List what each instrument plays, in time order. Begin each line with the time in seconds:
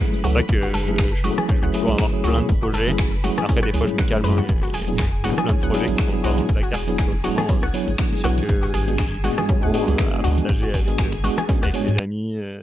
Already playing: string machine B4 B5
0.00 tine electric piano F#3 A3 C#4 E4 G#4
0.13 snare, high conga
0.24 sub bass C#2, tine electric piano F#3 A3 C#4 E4 A4, synth arpeggio sound F#4, open hi-hat, shaker
0.38 closed hi-hat, low conga
0.49 sub bass F#1, kick, closed hi-hat, shaker
0.63 synth arpeggio sound F#4, snare, closed hi-hat
0.74 sub bass F#1, synth arpeggio sound A4, open hi-hat, high conga, shaker
0.88 tine electric piano F#3 A3 C#4 E4 G#4, closed hi-hat
0.98 synth arpeggio sound G#4, finger snap, kick, snare, closed hi-hat, shaker
1.24 tine electric piano F#3 A3 C#4 E4 G#4, synth arpeggio sound F#4, open hi-hat, high conga, shaker
1.38 synth arpeggio sound G#4, cross-stick, closed hi-hat, low conga
1.49 synth arpeggio sound C#4, kick, closed hi-hat, shaker
1.63 sub bass C#2, tine electric piano F#3 A3 C#4 E4 G#4, synth arpeggio sound F#5
1.74 tine electric piano F#3 A3 C#4 E4 G#4, open hi-hat, shaker
1.88 sub bass B1, snare, closed hi-hat, high conga
1.98 finger snap, kick, snare, closed hi-hat, shaker
2.13 tine electric piano F#3 A3 C#4 E4 G#4
2.24 sub bass C#2, tine electric piano F#3 A3 C#4 E4 G#4, synth arpeggio sound F#4, open hi-hat, shaker
2.37 closed hi-hat, low conga
2.49 sub bass F#1, kick, closed hi-hat, shaker
2.63 synth arpeggio sound F#4, closed hi-hat
2.73 sub bass F#1, synth arpeggio sound A4, open hi-hat, high conga, shaker
2.87 tine electric piano F#3 A3 C#4 E4 G#4, snare, closed hi-hat
2.98 synth arpeggio sound G#4, finger snap, kick, snare, closed hi-hat, shaker
3.24 tine electric piano F#3 A3 C#4 E4 G#4, synth arpeggio sound F#4, open hi-hat, high conga, shaker
3.38 synth arpeggio sound G#4, cross-stick, closed hi-hat, low conga
3.48 tine electric piano F#3 A3 C#4 E4 G#4, synth arpeggio sound C#4, kick, closed hi-hat, open hi-hat
3.63 synth arpeggio sound F#5, cross-stick
3.73 sub bass C#2, tine electric piano F#3 A3 C#4 E4 G#4, open hi-hat, shaker
3.88 closed hi-hat, high conga
3.98 synth arpeggio sound F#5, finger snap, kick, snare, closed hi-hat, shaker
4.13 snare, high conga
4.24 sub bass F#2, tine electric piano F#3 A3 C#4 E4 G#4, synth arpeggio sound B4, open hi-hat, shaker
4.38 synth arpeggio sound F#4, closed hi-hat, low conga
4.49 sub bass E1, string machine G#4 G#5, kick, closed hi-hat, shaker
4.63 synth arpeggio sound F#4, snare, closed hi-hat
4.73 sub bass E1, synth arpeggio sound G#4, open hi-hat, high conga, shaker
4.87 tine electric piano F#3 B3 D4 E4 G#4, closed hi-hat
4.98 synth arpeggio sound G#4, finger snap, kick, snare, closed hi-hat, shaker
5.24 tine electric piano F#3 B3 D4 E4 G#4, synth arpeggio sound F#4, open hi-hat, high conga, shaker
5.37 synth arpeggio sound G#4, cross-stick, closed hi-hat, low conga
5.49 synth arpeggio sound C#4, kick, closed hi-hat, shaker
5.62 sub bass B1, tine electric piano F#3 B3 D4 E4 G#4, synth arpeggio sound F#5
5.73 tine electric piano F#3 B3 D4 E4 G#4, open hi-hat, shaker
5.88 sub bass G#1, snare, closed hi-hat, high conga
5.98 finger snap, kick, snare, closed hi-hat, shaker
6.12 tine electric piano F#3 B3 D4 E4 G#4
6.23 sub bass B1, tine electric piano F#3 B3 D4 E4 G#4, synth arpeggio sound F#4, open hi-hat, shaker
6.38 closed hi-hat, low conga
6.49 sub bass E1, kick, closed hi-hat, shaker
6.63 synth arpeggio sound F#4, closed hi-hat
6.73 sub bass E1, synth arpeggio sound G#4, open hi-hat, high conga, shaker
6.87 tine electric piano F#3 B3 D4 E4 G#4, snare, closed hi-hat
6.98 synth arpeggio sound G#4, finger snap, kick, snare, closed hi-hat, shaker
7.24 tine electric piano F#3 B3 D4 E4 G#4, synth arpeggio sound F#4, open hi-hat, shaker
7.38 synth arpeggio sound G#4, cross-stick, closed hi-hat, low conga
7.48 tine electric piano F#3 B3 D4 E4 G#4, synth arpeggio sound C#4, kick, closed hi-hat, open hi-hat
7.63 sub bass B1, synth arpeggio sound F#5, cross-stick
7.74 tine electric piano F#3 B3 D4 E4 C#5, open hi-hat, shaker
7.87 sub bass G#1, closed hi-hat, high conga
7.98 tine electric piano F#3 B3 D4 E4 G#4, finger snap, kick, snare, closed hi-hat, shaker
8.12 snare, high conga
8.24 sub bass B1, tine electric piano F#3 B3 D4 E4 B4, synth arpeggio sound F#4, open hi-hat, shaker
8.38 closed hi-hat, low conga
8.49 sub bass G#1, kick, closed hi-hat, shaker
8.63 synth arpeggio sound F#4, snare, closed hi-hat
8.73 sub bass G#1, synth arpeggio sound G#4, open hi-hat, high conga, shaker
8.88 tine electric piano G#3 B3 D4 F#4 G#4, closed hi-hat
8.98 synth arpeggio sound G#4, finger snap, kick, snare, closed hi-hat, shaker
9.24 tine electric piano G#3 B3 D4 F#4 G#4, synth arpeggio sound F#4, open hi-hat, high conga, shaker
9.38 synth arpeggio sound G#4, cross-stick, closed hi-hat, low conga
9.49 synth arpeggio sound C#4, kick, closed hi-hat, shaker
9.62 sub bass D2, tine electric piano G#3 B3 D4 F#4 G#4, synth arpeggio sound F#5
9.74 tine electric piano G#3 B3 D4 F#4 G#4, open hi-hat, shaker
9.88 sub bass C#2, snare, closed hi-hat, high conga
9.98 finger snap, kick, snare, closed hi-hat, shaker
10.12 tine electric piano G#3 B3 D4 F#4 G#4
10.23 sub bass D2, tine electric piano G#3 B3 D4 F#4 G#4, synth arpeggio sound F#4, open hi-hat, shaker
10.38 closed hi-hat, low conga
10.49 sub bass G#1, kick, closed hi-hat, shaker
10.63 synth arpeggio sound F#4, closed hi-hat
10.74 sub bass G#1, synth arpeggio sound G#4, kick, open hi-hat, high conga, shaker
10.87 tine electric piano G#3 B3 D4 F#4 G#4, snare, closed hi-hat
10.98 synth arpeggio sound G#4, finger snap, kick, snare, closed hi-hat, shaker
11.12 finger snap, closed hi-hat
11.23 tine electric piano G#3 B3 D4 F#4 G#4, synth arpeggio sound F#4, open hi-hat, high conga, shaker
11.38 synth arpeggio sound G#4, cross-stick, closed hi-hat, low conga
11.48 tine electric piano G#3 B3 D4 F#4 G#4, synth arpeggio sound C#4, kick, snare, closed hi-hat, shaker
11.63 sub bass D2, synth arpeggio sound F#5, cross-stick, snare, closed hi-hat, shaker
11.73 tine electric piano G#3 B3 D4 F#4 C#5, open hi-hat, shaker
11.88 sub bass G#2, closed hi-hat, high conga